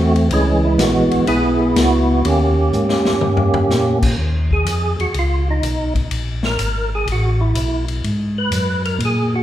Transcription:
Already playing: tonewheel organ E2 A3 C4 F#4
0.16 ride
0.30 tonewheel organ C#2 E3 G#3 C#4, ride
0.64 tonewheel organ E4
0.79 tonewheel organ A#1 B3 F#4, snare, hi-hat pedal, ride
1.11 tonewheel organ A#1, ride
1.27 tonewheel organ B1 B3 E4 G#4, ride
1.62 tonewheel organ G#4
1.75 tonewheel organ C#2 B3 F#4, snare, hi-hat pedal, ride
2.25 tonewheel organ D#2 A#3 C#4 G4, ride
2.73 tonewheel organ G#2, hi-hat pedal
2.89 snare
3.05 tonewheel organ G#2, snare
3.21 tonewheel organ G2, mid tom
3.37 floor tom
3.54 floor tom
3.69 tonewheel organ A#2, snare, hi-hat pedal
4.02 kick, crash
4.18 tonewheel organ D#2
4.51 tonewheel organ G#4, kick
4.65 tonewheel organ F2, hi-hat pedal, ride
4.99 tonewheel organ F2 F#4, ride
5.14 tonewheel organ C#2, ride
5.19 tonewheel organ F4
5.50 tonewheel organ D#4
5.62 tonewheel organ B1, hi-hat pedal, ride
5.95 kick, ride
6.10 tonewheel organ A#1, ride
6.43 tonewheel organ A#4, snare
6.59 tonewheel organ G#1, hi-hat pedal, ride
6.95 tonewheel organ G#4
7.07 tonewheel organ A1, ride
7.12 tonewheel organ F#4
7.41 tonewheel organ E4
7.55 tonewheel organ B1, hi-hat pedal, ride
7.88 ride
8.04 tonewheel organ G#2, ride
8.38 tonewheel organ B4
8.52 tonewheel organ F#2, hi-hat pedal, ride
8.85 tonewheel organ A#4, ride
8.99 tonewheel organ A#2, ride
9.05 tonewheel organ G#4
9.35 tonewheel organ F#4

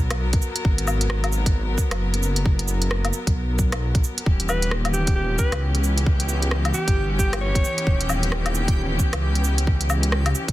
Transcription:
Already playing: detuned saw bass B1, string section F#3 B3 A#4
0.11 cross-stick, closed hi-hat, low woodblock
0.33 kick, closed hi-hat
0.42 cabasa
0.56 closed hi-hat
0.65 detuned saw bass G#1, kick
0.78 closed hi-hat
0.87 cabasa, low woodblock
1.01 closed hi-hat
1.10 cross-stick
1.24 closed hi-hat, low woodblock
1.32 cabasa
1.46 kick, closed hi-hat
1.78 kick, cabasa
1.91 detuned saw bass F#1, cross-stick, closed hi-hat, low woodblock
2.14 closed hi-hat
2.23 cabasa
2.36 closed hi-hat
2.46 kick
2.59 closed hi-hat
2.68 cabasa
2.82 closed hi-hat
2.91 cross-stick
3.05 closed hi-hat, low woodblock
3.13 cabasa
3.27 detuned saw bass B1, kick, closed hi-hat
3.59 kick, cabasa
3.72 cross-stick, closed hi-hat, low woodblock
3.95 kick, closed hi-hat
4.04 cabasa
4.18 closed hi-hat
4.26 detuned saw bass D#1, string section E3 B3 C#4 G4, synth texture G4 G5, kick
4.40 closed hi-hat
4.49 alto saxophone B4, cabasa, low woodblock
4.62 closed hi-hat
4.71 cross-stick
4.85 closed hi-hat, low woodblock
4.93 alto saxophone G4, cabasa
5.07 kick, closed hi-hat
5.15 alto saxophone G4
5.38 alto saxophone B4, kick, cabasa
5.52 detuned saw bass C#2, cross-stick, closed hi-hat, low woodblock
5.75 closed hi-hat
5.84 cabasa
5.98 closed hi-hat
6.06 kick
6.20 closed hi-hat
6.29 cabasa
6.42 closed hi-hat
6.51 cross-stick
6.65 closed hi-hat, low woodblock
6.74 alto saxophone G4, cabasa
6.88 detuned saw bass G1, kick, closed hi-hat
7.19 alto saxophone G4, kick, cabasa
7.33 cross-stick, closed hi-hat, low woodblock
7.41 alto saxophone C#5
7.55 kick, closed hi-hat
7.65 cabasa
7.78 closed hi-hat
7.87 detuned saw bass D#1, kick
8.01 closed hi-hat
8.10 cabasa, low woodblock
8.23 closed hi-hat
8.32 cross-stick
8.46 closed hi-hat, low woodblock
8.55 cabasa
8.68 kick, closed hi-hat
9.00 kick, cabasa
9.13 detuned saw bass C#2, cross-stick, closed hi-hat, low woodblock
9.35 closed hi-hat
9.44 cabasa
9.58 closed hi-hat
9.67 kick
9.81 closed hi-hat
9.90 cabasa, low woodblock
10.03 closed hi-hat
10.12 cross-stick
10.26 closed hi-hat, low woodblock
10.35 cabasa
10.48 detuned saw bass G1, kick, closed hi-hat

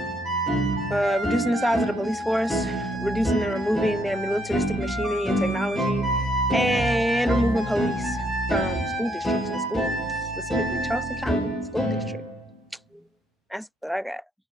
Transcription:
Already playing: upright bass F2, bandoneon A5
0.25 bandoneon B5
0.46 upright bass C2, nylon-string guitar D3 A3 D4 F4
0.51 bandoneon B5
0.73 upright bass F2
0.77 bandoneon A5
1.02 bandoneon F5
1.23 upright bass F2, nylon-string guitar D3 A3 D4 F4
1.53 bandoneon G5
1.73 upright bass E2, nylon-string guitar B2 E3 G#3 B3 E4, bandoneon G#5
2.03 bandoneon G#5
2.50 upright bass B1, nylon-string guitar B2 E3 G#3 B3 E4
3.24 upright bass E2, nylon-string guitar B2 E3 G#3 B3 E4, bandoneon B5
3.55 bandoneon G#5
3.75 upright bass A1, nylon-string guitar E3 A3 C4 E4
3.80 bandoneon A5
4.05 bandoneon G5
4.50 upright bass E1, nylon-string guitar B2 D3 G3 B3 F4
4.76 upright bass B1
4.80 bandoneon F5
5.04 bandoneon D6
5.25 upright bass B1, nylon-string guitar B2 D3 G3 B3 F4
5.75 upright bass C2, nylon-string guitar C3 E3 G3 C4 E4, bandoneon C6
6.03 bandoneon B5
6.50 upright bass G1, nylon-string guitar C3 E3 A3 C4 E4
6.67 bandoneon A5
6.76 upright bass C2
7.25 upright bass C2, nylon-string guitar C3 E3 A3 C4 E4
7.30 bandoneon C6
7.55 bandoneon G#5
7.75 upright bass B1, nylon-string guitar B2 D#3 A3 B3 F#4
8.03 bandoneon A5
8.11 bandoneon G#5
8.18 bandoneon A5
8.49 upright bass F#1, nylon-string guitar E3 A3 C4 E4
8.53 bandoneon G5
8.75 upright bass E2
9.05 bandoneon G#5
9.25 upright bass E2, nylon-string guitar B2 E3 G#3 B3 E4
9.53 bandoneon B5
9.74 upright bass A1, nylon-string guitar E3 A3 C4 E4, bandoneon A5
10.50 upright bass E1, nylon-string guitar E3 A3 C4 E4
11.26 upright bass E2, nylon-string guitar B2 D3 G#3 B3 E4
11.75 upright bass A1, nylon-string guitar A2 E3 A3 C4 E4

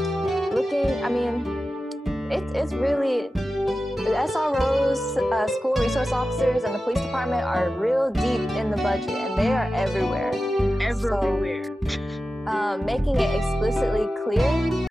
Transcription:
Already playing: upright bass E2, nylon-string guitar E3
0.00 twelve-string acoustic guitar G4
0.23 nylon-string guitar G4 A4 C#5
0.28 twelve-string acoustic guitar F#4
0.51 twelve-string acoustic guitar A4
0.56 twelve-string acoustic guitar G4
0.83 upright bass D2, nylon-string guitar D3
0.88 twelve-string acoustic guitar D4
1.45 nylon-string guitar D4 G4 A4
2.06 upright bass D2, nylon-string guitar D3
2.71 nylon-string guitar D4 F#4 A4
3.35 upright bass G1, nylon-string guitar G3, twelve-string acoustic guitar G4
3.68 twelve-string acoustic guitar B4
3.97 nylon-string guitar G4 A4 B4, twelve-string acoustic guitar A4
4.28 twelve-string acoustic guitar A4
4.54 twelve-string acoustic guitar C5
4.58 upright bass D2, nylon-string guitar D3, twelve-string acoustic guitar B4
5.19 nylon-string guitar G4 A4 D5
5.48 twelve-string acoustic guitar C5
5.76 upright bass A1, nylon-string guitar A3, twelve-string acoustic guitar C#5
6.07 twelve-string acoustic guitar B4
6.38 nylon-string guitar E4 A4 C#5
6.66 twelve-string acoustic guitar A4
6.95 upright bass E2, nylon-string guitar E3, twelve-string acoustic guitar C#5
7.54 nylon-string guitar E4 A4 C#5
8.15 upright bass D2, nylon-string guitar D3, twelve-string acoustic guitar F#4
8.49 twelve-string acoustic guitar G4
8.76 nylon-string guitar B3 D4 F#4, twelve-string acoustic guitar F#4
9.08 twelve-string acoustic guitar A4
9.37 upright bass A1, nylon-string guitar A3
9.78 twelve-string acoustic guitar C5
9.86 twelve-string acoustic guitar B4
9.99 nylon-string guitar B3 D4 F#5
10.32 twelve-string acoustic guitar G4
10.59 upright bass G1, nylon-string guitar G3
11.22 nylon-string guitar D4 G4 B4
11.82 upright bass D2, nylon-string guitar D3
12.51 nylon-string guitar D4 G4 B4
12.81 upright bass F#1
12.98 upright bass E1
13.14 upright bass E1, nylon-string guitar E3
13.19 twelve-string acoustic guitar G4
13.76 nylon-string guitar E4 G4 B4
14.36 upright bass B1, nylon-string guitar B2, twelve-string acoustic guitar E4
14.71 twelve-string acoustic guitar F#4

